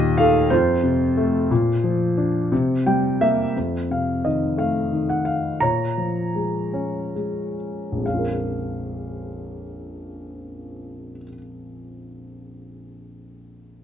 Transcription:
0, 0, Header, 1, 2, 480
1, 0, Start_track
1, 0, Tempo, 661521
1, 1093, Time_signature, 6, 3, 24, 8
1, 1580, Tempo, 686499
1, 3980, Tempo, 730816
1, 4460, Tempo, 808625
1, 4940, Tempo, 914634
1, 6380, Tempo, 881057
1, 7820, Tempo, 928793
1, 8490, End_track
2, 0, Start_track
2, 0, Title_t, "Grand piano"
2, 0, Program_c, 0, 0
2, 0, Control_c, 0, 64, 127
2, 0, Note_on_c, 0, 39, 76
2, 0, Note_on_c, 0, 46, 57
2, 0, Note_on_c, 0, 67, 82
2, 0, Note_on_c, 0, 75, 109
2, 111, Note_off_c, 0, 67, 0
2, 127, Note_on_c, 0, 77, 90
2, 133, Note_on_c, 0, 51, 54
2, 143, Note_on_c, 0, 69, 77
2, 149, Note_off_c, 0, 75, 0
2, 347, Note_off_c, 0, 39, 0
2, 356, Note_off_c, 0, 46, 0
2, 361, Note_off_c, 0, 69, 0
2, 365, Note_off_c, 0, 51, 0
2, 365, Note_on_c, 0, 72, 84
2, 369, Note_on_c, 0, 41, 74
2, 377, Note_off_c, 0, 77, 0
2, 382, Note_on_c, 0, 65, 63
2, 385, Control_c, 0, 64, 0
2, 527, Control_c, 0, 64, 127
2, 605, Note_on_c, 0, 48, 57
2, 852, Note_on_c, 0, 57, 61
2, 1069, Note_off_c, 0, 41, 0
2, 1074, Note_off_c, 0, 48, 0
2, 1085, Note_off_c, 0, 57, 0
2, 1095, Note_on_c, 0, 46, 75
2, 1101, Control_c, 0, 64, 0
2, 1234, Control_c, 0, 64, 127
2, 1334, Note_on_c, 0, 53, 57
2, 1579, Note_on_c, 0, 62, 59
2, 1799, Note_off_c, 0, 46, 0
2, 1804, Note_off_c, 0, 53, 0
2, 1811, Note_off_c, 0, 62, 0
2, 1819, Note_on_c, 0, 48, 75
2, 1828, Control_c, 0, 64, 0
2, 1967, Control_c, 0, 64, 127
2, 2026, Note_off_c, 0, 72, 0
2, 2035, Note_off_c, 0, 65, 0
2, 2061, Note_on_c, 0, 79, 69
2, 2063, Note_on_c, 0, 55, 60
2, 2284, Note_off_c, 0, 79, 0
2, 2302, Note_on_c, 0, 58, 60
2, 2303, Note_on_c, 0, 76, 76
2, 2520, Note_off_c, 0, 48, 0
2, 2526, Note_off_c, 0, 76, 0
2, 2529, Note_off_c, 0, 55, 0
2, 2535, Note_off_c, 0, 58, 0
2, 2549, Note_on_c, 0, 41, 47
2, 2551, Control_c, 0, 64, 0
2, 2676, Control_c, 0, 64, 127
2, 2789, Note_on_c, 0, 48, 38
2, 2794, Note_on_c, 0, 77, 55
2, 3025, Note_on_c, 0, 51, 44
2, 3027, Note_on_c, 0, 75, 57
2, 3035, Note_off_c, 0, 77, 0
2, 3257, Note_on_c, 0, 57, 45
2, 3264, Note_on_c, 0, 77, 62
2, 3270, Note_off_c, 0, 75, 0
2, 3486, Note_off_c, 0, 51, 0
2, 3496, Note_on_c, 0, 51, 43
2, 3596, Note_off_c, 0, 77, 0
2, 3619, Note_on_c, 0, 78, 58
2, 3715, Note_off_c, 0, 48, 0
2, 3729, Note_on_c, 0, 77, 65
2, 3743, Note_off_c, 0, 78, 0
2, 3958, Note_off_c, 0, 41, 0
2, 3959, Note_off_c, 0, 57, 0
2, 3966, Note_off_c, 0, 51, 0
2, 3976, Note_on_c, 0, 82, 79
2, 3984, Note_off_c, 0, 77, 0
2, 3985, Note_on_c, 0, 46, 46
2, 3989, Note_on_c, 0, 73, 53
2, 3992, Control_c, 0, 64, 0
2, 4120, Control_c, 0, 64, 127
2, 4220, Note_on_c, 0, 53, 42
2, 4466, Note_on_c, 0, 56, 40
2, 4694, Note_on_c, 0, 61, 43
2, 4916, Note_off_c, 0, 82, 0
2, 4921, Note_off_c, 0, 73, 0
2, 4933, Note_off_c, 0, 56, 0
2, 4941, Note_on_c, 0, 56, 33
2, 5152, Note_off_c, 0, 53, 0
2, 5344, Note_on_c, 0, 34, 36
2, 5374, Note_on_c, 0, 41, 30
2, 5393, Note_off_c, 0, 61, 0
2, 5394, Note_off_c, 0, 46, 0
2, 5394, Note_off_c, 0, 56, 0
2, 5402, Note_on_c, 0, 56, 28
2, 5416, Note_on_c, 0, 77, 52
2, 5420, Control_c, 0, 64, 0
2, 5432, Note_on_c, 0, 61, 29
2, 5459, Note_on_c, 0, 65, 30
2, 5486, Note_on_c, 0, 70, 35
2, 5505, Control_c, 0, 64, 127
2, 7045, Note_off_c, 0, 34, 0
2, 7076, Note_off_c, 0, 41, 0
2, 7105, Note_off_c, 0, 56, 0
2, 7120, Note_off_c, 0, 77, 0
2, 7136, Note_off_c, 0, 61, 0
2, 7164, Note_off_c, 0, 65, 0
2, 7192, Note_off_c, 0, 70, 0
2, 8490, End_track
0, 0, End_of_file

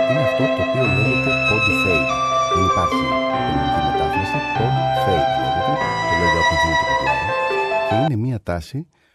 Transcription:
0, 0, Header, 1, 3, 480
1, 0, Start_track
1, 0, Tempo, 864553
1, 457, Time_signature, 6, 3, 24, 8
1, 925, Tempo, 821918
1, 2845, Tempo, 842697
1, 4626, End_track
2, 0, Start_track
2, 0, Title_t, "Violin"
2, 0, Program_c, 0, 40
2, 0, Note_on_c, 0, 76, 99
2, 449, Note_off_c, 0, 76, 0
2, 453, Note_on_c, 0, 88, 114
2, 1173, Note_on_c, 0, 86, 108
2, 1182, Note_off_c, 0, 88, 0
2, 1655, Note_on_c, 0, 84, 94
2, 1664, Note_off_c, 0, 86, 0
2, 1888, Note_off_c, 0, 84, 0
2, 1891, Note_on_c, 0, 79, 102
2, 2365, Note_on_c, 0, 81, 100
2, 2374, Note_off_c, 0, 79, 0
2, 2611, Note_on_c, 0, 79, 101
2, 2619, Note_off_c, 0, 81, 0
2, 3312, Note_off_c, 0, 79, 0
2, 3315, Note_on_c, 0, 83, 126
2, 4050, Note_on_c, 0, 81, 102
2, 4058, Note_off_c, 0, 83, 0
2, 4527, Note_on_c, 0, 79, 94
2, 4536, Note_off_c, 0, 81, 0
2, 4626, Note_off_c, 0, 79, 0
2, 4626, End_track
3, 0, Start_track
3, 0, Title_t, "Grand piano"
3, 0, Program_c, 1, 0
3, 0, Control_c, 1, 64, 127
3, 0, Note_on_c, 1, 33, 68
3, 0, Note_on_c, 1, 60, 61
3, 0, Note_on_c, 1, 76, 60
3, 88, Note_on_c, 1, 72, 64
3, 164, Note_off_c, 1, 76, 0
3, 217, Note_off_c, 1, 60, 0
3, 217, Note_on_c, 1, 60, 56
3, 286, Note_off_c, 1, 72, 0
3, 345, Note_on_c, 1, 76, 64
3, 411, Note_off_c, 1, 60, 0
3, 433, Note_off_c, 1, 33, 0
3, 461, Note_off_c, 1, 76, 0
3, 464, Control_c, 1, 64, 0
3, 467, Note_on_c, 1, 36, 75
3, 549, Control_c, 1, 64, 127
3, 584, Note_on_c, 1, 60, 57
3, 700, Note_on_c, 1, 76, 54
3, 767, Note_off_c, 1, 60, 0
3, 821, Note_on_c, 1, 72, 64
3, 882, Note_off_c, 1, 76, 0
3, 943, Note_on_c, 1, 60, 61
3, 1003, Note_off_c, 1, 72, 0
3, 1060, Note_on_c, 1, 76, 61
3, 1126, Note_off_c, 1, 60, 0
3, 1177, Note_on_c, 1, 77, 52
3, 1244, Note_off_c, 1, 76, 0
3, 1290, Note_off_c, 1, 77, 0
3, 1303, Note_on_c, 1, 76, 61
3, 1418, Note_on_c, 1, 67, 61
3, 1485, Note_off_c, 1, 76, 0
3, 1527, Note_on_c, 1, 72, 66
3, 1604, Note_off_c, 1, 67, 0
3, 1655, Note_on_c, 1, 60, 61
3, 1720, Note_off_c, 1, 72, 0
3, 1770, Note_on_c, 1, 76, 65
3, 1844, Note_off_c, 1, 60, 0
3, 1869, Note_off_c, 1, 36, 0
3, 1889, Note_off_c, 1, 76, 0
3, 1895, Control_c, 1, 64, 0
3, 1896, Note_on_c, 1, 35, 80
3, 1983, Control_c, 1, 64, 127
3, 2020, Note_on_c, 1, 62, 62
3, 2135, Note_on_c, 1, 74, 58
3, 2204, Note_off_c, 1, 62, 0
3, 2254, Note_on_c, 1, 67, 60
3, 2321, Note_off_c, 1, 74, 0
3, 2374, Note_on_c, 1, 62, 61
3, 2441, Note_off_c, 1, 67, 0
3, 2486, Note_on_c, 1, 74, 65
3, 2561, Note_off_c, 1, 62, 0
3, 2587, Note_off_c, 1, 35, 0
3, 2605, Note_off_c, 1, 74, 0
3, 2609, Note_on_c, 1, 36, 73
3, 2615, Control_c, 1, 64, 0
3, 2698, Control_c, 1, 64, 127
3, 2730, Note_on_c, 1, 64, 63
3, 2850, Note_on_c, 1, 72, 64
3, 2918, Note_off_c, 1, 64, 0
3, 2968, Note_on_c, 1, 76, 65
3, 3036, Note_off_c, 1, 72, 0
3, 3093, Note_on_c, 1, 64, 63
3, 3155, Note_off_c, 1, 76, 0
3, 3213, Note_on_c, 1, 72, 69
3, 3278, Note_off_c, 1, 64, 0
3, 3302, Note_off_c, 1, 36, 0
3, 3327, Note_off_c, 1, 72, 0
3, 3330, Note_on_c, 1, 33, 82
3, 3331, Control_c, 1, 64, 0
3, 3426, Control_c, 1, 64, 127
3, 3454, Note_on_c, 1, 64, 61
3, 3573, Note_on_c, 1, 72, 65
3, 3643, Note_off_c, 1, 64, 0
3, 3699, Note_on_c, 1, 76, 66
3, 3763, Note_off_c, 1, 72, 0
3, 3816, Note_on_c, 1, 64, 59
3, 3885, Note_off_c, 1, 76, 0
3, 3936, Note_on_c, 1, 72, 64
3, 4003, Note_off_c, 1, 64, 0
3, 4056, Note_on_c, 1, 74, 56
3, 4122, Note_off_c, 1, 72, 0
3, 4170, Note_off_c, 1, 74, 0
3, 4173, Note_on_c, 1, 72, 72
3, 4297, Note_on_c, 1, 67, 60
3, 4360, Note_off_c, 1, 72, 0
3, 4415, Note_on_c, 1, 76, 69
3, 4482, Note_off_c, 1, 67, 0
3, 4525, Note_on_c, 1, 64, 61
3, 4602, Note_off_c, 1, 76, 0
3, 4626, Note_off_c, 1, 33, 0
3, 4626, Note_off_c, 1, 64, 0
3, 4626, End_track
0, 0, End_of_file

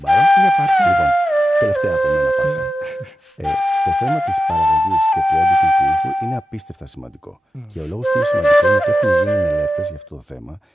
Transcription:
0, 0, Header, 1, 2, 480
1, 0, Start_track
1, 0, Tempo, 841515
1, 44, Time_signature, 2, 2, 24, 8
1, 2926, Tempo, 825309
1, 4846, Tempo, 849858
1, 5778, End_track
2, 0, Start_track
2, 0, Title_t, "Xiao"
2, 0, Program_c, 0, 77
2, 41, Note_on_c, 0, 79, 122
2, 391, Note_on_c, 0, 77, 105
2, 400, Note_off_c, 0, 79, 0
2, 752, Note_on_c, 0, 74, 90
2, 760, Note_off_c, 0, 77, 0
2, 1001, Note_on_c, 0, 72, 91
2, 1009, Note_off_c, 0, 74, 0
2, 1718, Note_off_c, 0, 72, 0
2, 1965, Note_on_c, 0, 79, 89
2, 2325, Note_on_c, 0, 77, 83
2, 2334, Note_off_c, 0, 79, 0
2, 2439, Note_on_c, 0, 79, 86
2, 2448, Note_off_c, 0, 77, 0
2, 2566, Note_on_c, 0, 81, 106
2, 2574, Note_off_c, 0, 79, 0
2, 2794, Note_off_c, 0, 81, 0
2, 2797, Note_on_c, 0, 81, 88
2, 2924, Note_on_c, 0, 79, 109
2, 2933, Note_off_c, 0, 81, 0
2, 3644, Note_off_c, 0, 79, 0
2, 4611, Note_on_c, 0, 72, 95
2, 4726, Note_on_c, 0, 74, 97
2, 4735, Note_off_c, 0, 72, 0
2, 4840, Note_off_c, 0, 74, 0
2, 4843, Note_on_c, 0, 74, 123
2, 4954, Note_off_c, 0, 74, 0
2, 4960, Note_on_c, 0, 72, 98
2, 5044, Note_off_c, 0, 72, 0
2, 5056, Note_on_c, 0, 77, 69
2, 5075, Note_on_c, 0, 74, 90
2, 5084, Note_off_c, 0, 77, 0
2, 5185, Note_on_c, 0, 72, 95
2, 5193, Note_off_c, 0, 74, 0
2, 5311, Note_off_c, 0, 72, 0
2, 5314, Note_on_c, 0, 74, 85
2, 5659, Note_off_c, 0, 74, 0
2, 5778, End_track
0, 0, End_of_file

